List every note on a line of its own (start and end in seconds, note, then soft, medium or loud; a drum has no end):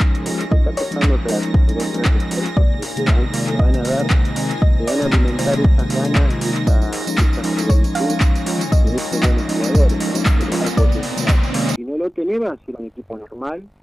0.00 0.23 F3 medium
0.00 0.23 G#3 medium
0.00 0.23 C#4 medium
0.00 0.24 D#4 medium
0.00 10.73 D#4 medium
0.00 4.22 F4 medium
0.00 10.73 F4 medium
0.00 2.53 G#4 medium
0.00 10.73 A#4 medium
0.00 2.53 C#5 medium
0.00 2.57 C#5 medium
0.00 0.22 D#5 loud
0.00 11.76 G#5 medium
0.00 11.76 A#6 medium
0.00 kick loud
0.00 clap loud
0.15 closed hi-hat medium
0.25 0.43 D#2 medium
0.25 0.40 F3 medium
0.25 0.41 G#3 medium
0.25 0.41 C#4 medium
0.25 0.41 F4 loud
0.25 open hi-hat loud
0.41 closed hi-hat medium
0.51 0.73 F3 medium
0.51 0.73 G#3 medium
0.51 0.73 C#4 medium
0.51 0.74 D#4 medium
0.51 0.78 D#5 loud
0.51 kick loud
0.77 0.94 D#2 loud
0.77 1.30 C#5 loud
0.77 open hi-hat loud
0.91 1.26 F3 medium
0.91 1.26 G#3 medium
0.91 1.26 C#4 medium
0.91 1.26 D#4 medium
0.91 closed hi-hat medium
1.02 kick loud
1.02 clap loud
1.28 1.46 D#1 medium
1.28 1.65 F3 medium
1.28 1.65 G#3 medium
1.28 1.65 C#4 medium
1.28 1.66 D#4 loud
1.28 2.01 A#4 medium
1.28 open hi-hat loud
1.43 closed hi-hat medium
1.54 kick loud
1.68 1.89 F3 medium
1.68 1.89 G#3 medium
1.68 1.89 C#4 medium
1.68 1.89 D#4 medium
1.68 closed hi-hat soft
1.80 1.97 D#2 medium
1.80 open hi-hat loud
1.94 2.28 F3 medium
1.94 2.28 G#3 medium
1.94 2.29 C#4 medium
1.94 2.29 D#4 loud
1.94 closed hi-hat medium
2.05 kick loud
2.05 clap loud
2.20 closed hi-hat medium
2.30 2.48 D#2 medium
2.30 2.46 F3 medium
2.30 2.46 G#3 medium
2.30 2.46 C#4 medium
2.30 2.46 F4 loud
2.30 open hi-hat loud
2.46 closed hi-hat medium
2.56 2.78 C3 medium
2.56 2.78 D#3 medium
2.56 2.78 G#3 medium
2.56 2.79 A#3 medium
2.56 8.32 D#4 medium
2.56 11.76 G#4 medium
2.56 6.63 C5 medium
2.56 3.62 D5 medium
2.56 kick loud
2.82 2.99 A#1 loud
2.82 open hi-hat loud
2.96 3.31 C3 medium
2.96 3.31 D#3 medium
2.96 3.31 G#3 medium
2.96 3.31 A#3 medium
2.96 closed hi-hat medium
3.07 6.67 C5 medium
3.07 kick loud
3.07 clap loud
3.33 3.51 A#2 medium
3.33 3.70 C3 loud
3.33 3.70 D#3 medium
3.33 3.70 G#3 medium
3.33 3.71 A#3 loud
3.33 open hi-hat loud
3.48 closed hi-hat medium
3.59 4.32 D#5 loud
3.59 kick loud
3.73 3.94 C3 medium
3.73 3.94 D#3 medium
3.73 3.94 G#3 medium
3.73 3.95 A#3 loud
3.73 closed hi-hat medium
3.85 4.02 A#1 medium
3.85 open hi-hat loud
3.99 4.33 C3 medium
3.99 4.33 D#3 medium
3.99 4.34 G#3 medium
3.99 4.34 A#3 loud
3.99 closed hi-hat medium
4.10 kick loud
4.10 clap loud
4.25 closed hi-hat soft
4.36 4.53 A#1 medium
4.36 4.51 C3 medium
4.36 4.51 D#3 medium
4.36 4.51 G#3 medium
4.36 4.51 C4 loud
4.36 open hi-hat loud
4.51 closed hi-hat medium
4.61 4.83 C3 medium
4.61 4.83 D#3 medium
4.61 4.84 G#3 medium
4.61 4.84 A#3 medium
4.61 4.88 D#5 loud
4.61 kick loud
4.87 5.04 A#1 loud
4.87 5.40 D5 loud
4.87 open hi-hat loud
5.01 5.36 C3 medium
5.01 5.36 D#3 medium
5.01 5.36 G#3 medium
5.01 5.36 A#3 medium
5.01 closed hi-hat medium
5.13 kick loud
5.13 clap loud
5.28 closed hi-hat soft
5.38 5.56 A#2 medium
5.38 5.75 C3 loud
5.38 5.75 D#3 medium
5.38 5.76 G#3 medium
5.38 5.76 A#3 loud
5.38 6.12 C5 medium
5.38 open hi-hat loud
5.53 closed hi-hat medium
5.64 kick loud
5.78 5.88 C3 medium
5.78 5.88 D#3 medium
5.78 5.88 G#3 medium
5.78 5.88 A#3 medium
5.78 closed hi-hat soft
5.89 6.07 A#1 medium
5.89 6.26 C3 medium
5.89 6.27 D#3 medium
5.89 6.27 G#3 medium
5.89 6.27 A#3 loud
5.89 open hi-hat loud
6.05 closed hi-hat medium
6.15 kick loud
6.15 clap loud
6.30 6.64 C3 medium
6.30 6.64 D#3 medium
6.30 6.64 G#3 medium
6.30 6.65 A#3 medium
6.30 closed hi-hat medium
6.41 6.58 A#1 loud
6.41 open hi-hat loud
6.56 closed hi-hat medium
6.66 6.88 F3 medium
6.66 6.89 G#3 medium
6.66 6.89 C#4 medium
6.66 6.89 D#4 medium
6.66 11.47 F4 medium
6.66 10.73 C#5 medium
6.66 7.73 D#5 medium
6.66 kick loud
6.66 tambourine medium
6.66 riser medium
6.82 tambourine soft
6.93 7.10 D#2 loud
6.93 10.77 C#5 medium
6.93 open hi-hat loud
7.07 7.41 F3 medium
7.07 7.41 G#3 medium
7.07 7.41 C#4 medium
7.07 7.42 D#4 medium
7.07 closed hi-hat medium
7.07 tambourine medium
7.18 kick loud
7.18 clap loud
7.18 tambourine medium
7.33 tambourine soft
7.43 7.80 F3 medium
7.43 7.81 G#3 medium
7.43 7.81 C#4 medium
7.43 7.81 D#4 loud
7.43 open hi-hat loud
7.58 closed hi-hat medium
7.58 tambourine medium
7.69 7.96 C#5 loud
7.69 kick loud
7.69 tambourine medium
7.84 8.04 F3 medium
7.84 8.04 G#3 medium
7.84 8.05 C#4 medium
7.84 8.05 D#4 medium
7.84 closed hi-hat medium
7.84 tambourine soft
7.95 8.12 D#2 medium
7.95 8.68 F5 loud
7.95 open hi-hat loud
8.09 8.44 F3 medium
8.09 8.44 G#3 medium
8.09 8.44 C#4 medium
8.09 8.44 D#4 loud
8.09 closed hi-hat medium
8.09 tambourine medium
8.20 kick loud
8.20 clap loud
8.20 tambourine medium
8.35 closed hi-hat medium
8.35 tambourine soft
8.46 8.63 D#2 medium
8.46 8.61 F3 medium
8.46 8.61 G#3 medium
8.46 8.61 C#4 medium
8.46 8.62 F4 loud
8.46 open hi-hat loud
8.61 closed hi-hat medium
8.61 tambourine medium
8.71 8.93 F3 medium
8.71 8.94 G#3 medium
8.71 8.94 C#4 medium
8.71 8.94 D#4 medium
8.71 9.22 D#5 loud
8.71 kick loud
8.71 tambourine medium
8.87 tambourine soft
8.98 9.15 D#2 loud
8.98 open hi-hat loud
9.12 9.46 F3 medium
9.12 9.46 G#3 medium
9.12 9.46 C#4 medium
9.12 9.47 D#4 medium
9.12 closed hi-hat medium
9.12 tambourine medium
9.23 9.71 D#5 medium
9.23 kick loud
9.23 clap loud
9.23 tambourine medium
9.38 tambourine soft
9.48 9.66 D#1 medium
9.48 9.85 F3 medium
9.48 9.86 G#3 medium
9.48 9.86 C#4 medium
9.48 9.86 D#4 loud
9.48 open hi-hat loud
9.64 closed hi-hat medium
9.64 tambourine medium
9.75 kick loud
9.75 tambourine medium
9.89 10.09 F3 medium
9.89 10.10 G#3 medium
9.89 10.10 C#4 medium
9.89 10.10 D#4 loud
9.89 closed hi-hat medium
9.89 tambourine soft
10.00 10.17 D#2 medium
10.00 open hi-hat loud
10.14 10.49 F3 medium
10.14 10.49 G#3 medium
10.14 10.49 C#4 medium
10.14 10.49 D#4 loud
10.14 closed hi-hat medium
10.14 tambourine medium
10.26 kick loud
10.26 clap loud
10.26 tambourine medium
10.41 closed hi-hat medium
10.41 tambourine soft
10.51 10.69 D#2 medium
10.51 10.66 F3 medium
10.51 10.66 G#3 medium
10.51 10.67 C#4 medium
10.51 10.67 F4 loud
10.51 open hi-hat loud
10.66 closed hi-hat medium
10.66 tambourine medium
10.77 10.99 C3 medium
10.77 10.99 D#3 medium
10.77 10.99 G#3 medium
10.77 10.99 A#3 medium
10.77 11.76 D#4 medium
10.77 11.76 F4 medium
10.77 11.76 A#4 medium
10.77 11.76 C5 medium
10.77 11.76 D5 loud
10.77 kick loud
10.77 tambourine medium
10.92 tambourine soft
11.03 11.20 A#1 loud
11.03 open hi-hat loud
11.17 11.51 C3 medium
11.17 11.51 D#3 medium
11.17 11.52 G#3 medium
11.17 11.52 A#3 medium
11.17 closed hi-hat medium
11.17 tambourine medium
11.28 kick loud
11.28 clap loud
11.28 tambourine medium
11.33 11.76 C5 medium
11.43 tambourine soft
11.53 11.71 A#2 medium
11.53 11.76 C3 loud
11.53 11.76 D#3 medium
11.53 11.76 G#3 medium
11.53 11.76 A#3 loud
11.53 open hi-hat loud
11.69 closed hi-hat medium
11.69 tambourine medium